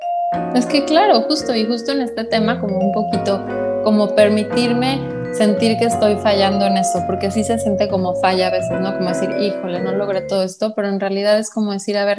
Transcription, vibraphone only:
0.02 0.36 F5 medium
0.36 0.71 D#5 medium
0.71 1.31 C#5 medium
1.35 1.40 C5 medium
1.42 2.48 A#4 medium
2.46 2.68 C5 medium
2.69 2.74 C#5 medium
2.81 3.12 F5 medium
3.15 3.31 D#5 medium
3.50 4.21 C#5 medium
4.20 5.24 B4 medium
5.25 5.47 B4 medium
5.48 5.58 C#5 medium
5.60 5.91 F5 medium
5.95 6.10 F#5 medium
6.29 6.39 C#5 medium
6.52 6.99 F5 loud
6.99 7.34 D#5 medium
7.34 8.36 C#5 medium
8.34 8.37 D#5 medium
8.39 9.33 E5 medium
9.32 9.74 D5 medium
9.73 9.77 A#4 medium
9.78 9.93 B4 medium
10.13 10.37 C5 medium

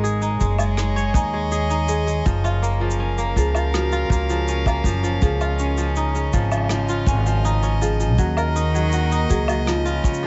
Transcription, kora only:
0.00 0.39 G#3 medium
0.00 0.21 D#4 medium
0.00 1.40 G#4 medium
0.00 0.63 C#5 medium
0.22 1.14 D#4 medium
0.41 0.58 G#3 medium
0.59 0.76 G#3 medium
0.77 1.32 G#3 medium
0.96 2.11 C#5 loud
1.15 1.70 D#4 medium
1.33 1.87 G#3 medium
1.52 2.88 G#4 medium
1.70 3.32 D#4 medium
1.88 2.06 G#3 medium
2.07 2.31 G#3 medium
2.26 2.80 F3 medium
2.44 3.92 F4 loud
2.62 3.18 A#3 medium
2.81 3.35 F3 medium
3.00 4.48 C#4 medium
3.18 4.11 A#3 medium
3.37 3.54 F3 medium
3.55 3.73 F3 medium
3.74 4.29 F3 medium
3.92 5.40 F4 loud
4.12 4.67 A#3 medium
4.30 4.85 F3 medium
4.49 5.59 C#4 medium
4.68 6.60 A#3 medium
4.86 5.02 F3 medium
5.04 5.21 F3 medium
5.22 5.77 F3 medium
5.41 6.89 F4 loud
5.60 6.15 C#4 medium
5.78 6.32 F3 medium
5.97 7.44 D#4 medium
6.15 7.07 C#4 medium
6.33 6.51 F3 medium
6.52 6.69 F3 medium
6.70 7.25 F3 medium
6.89 8.24 F4 loud
7.08 7.63 C#4 medium
7.26 7.80 F3 medium
7.45 8.55 D#4 medium
7.63 9.37 C#4 medium
7.82 7.99 F3 medium
8.00 8.23 F3 medium
8.18 8.73 F#3 medium
8.37 9.65 A#4 loud
8.56 9.11 D#4 medium
8.75 9.29 F#3 medium
8.93 9.73 F#4 medium
9.12 10.26 D#4 medium
9.30 9.48 F#3 medium
9.49 9.72 F#3 medium
9.67 10.22 F3 medium
9.85 10.26 F4 loud
10.04 10.26 C#4 medium
10.23 10.26 F3 medium

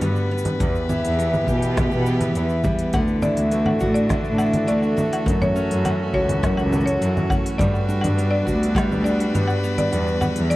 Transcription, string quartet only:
0.00 0.60 D3 medium
0.00 0.60 G3 medium
0.00 0.60 F#4 medium
0.00 3.64 B4 medium
0.59 7.59 E3 medium
0.63 3.86 B3 medium
0.78 2.93 G4 medium
3.09 5.26 D4 medium
3.32 10.55 F#4 medium
3.42 8.52 A4 medium
5.30 7.59 C#4 medium
7.61 10.55 G3 medium
7.61 10.55 D4 medium
7.68 10.55 B4 medium
10.16 10.55 B3 medium
10.31 10.55 E4 medium

